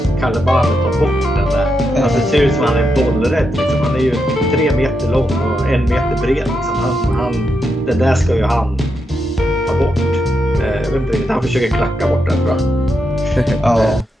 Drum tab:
HH |x-x-x-x-x-x-x-o-|x-x-x-x---------|x-x-x-x-x-x-x-o-|x-x-x-x-x-x-x-o-|
SD |----o-------o---|----o---oooooooo|---oo-------o---|----o-------oo--|
BD |o--------o------|o------o--------|o--o----o-------|o--o----o-------|

HH |x-x-x-x-x-x-x-o-|x-x-x-x-x-x-x-o-|
SD |----oo------o---|----oo------o---|
BD |o--o----o-------|o-------o--o----|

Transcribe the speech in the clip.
Kalle Barnet ta bort den där. Alltså det ser ut som han är bollrädd liksom. Han är ju tre meter lång och en meter bred liksom. Han, han, den där ska ju han ta bort. Jag vet inte riktigt, han försöker klacka bort den tror jag ja.